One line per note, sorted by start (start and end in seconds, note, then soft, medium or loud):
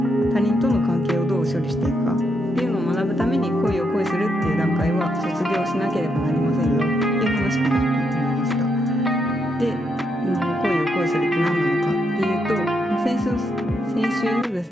0.00 1.81 C#3 medium
0.00 1.81 A#3 medium
0.00 1.81 C4 medium
0.00 1.81 G#4 medium
0.05 0.47 A#4 loud
0.50 1.36 G#4 medium
1.85 5.42 F3 medium
1.85 3.64 C#4 medium
1.85 5.42 D#4 medium
1.85 2.27 D#4 loud
1.85 3.64 G4 medium
3.20 3.42 F4 medium
3.43 3.64 G4 medium
3.65 5.44 G#3 medium
3.65 4.08 G#4 loud
3.65 5.44 G5 medium
4.10 4.96 G4 medium
5.01 5.22 F4 medium
5.24 5.45 D#4 medium
5.45 9.03 C#3 medium
5.45 9.03 A#3 medium
5.45 9.03 C4 medium
5.45 5.88 F4 loud
5.45 7.24 G#4 medium
6.81 7.03 G4 medium
7.04 7.25 G#4 medium
7.26 7.69 A#4 loud
7.26 10.83 G5 medium
7.71 8.57 G#4 medium
9.07 12.64 D#3 medium
9.07 10.85 C#4 medium
9.07 9.49 D#4 loud
9.07 12.64 F4 medium
10.42 10.63 F4 medium
10.64 10.86 G4 medium
10.87 12.66 G#3 medium
10.87 11.29 G#4 loud
10.87 12.66 G5 medium
11.32 12.18 G4 medium
12.23 12.44 F4 medium
12.45 12.67 D#4 medium
12.67 14.42 C#3 medium
12.67 14.42 A#3 medium
12.67 14.42 C4 medium
12.67 13.10 F4 loud
12.67 14.42 G#4 medium
14.04 14.25 G4 medium
14.26 14.42 G#4 medium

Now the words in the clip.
他人との関係をどう処理していくかっていうのを学ぶために恋を恋するっていう段階は卒業しなければなりませんよっていう話かなと思いました。での恋を恋するって何なのかっていうと、まあ、先週先週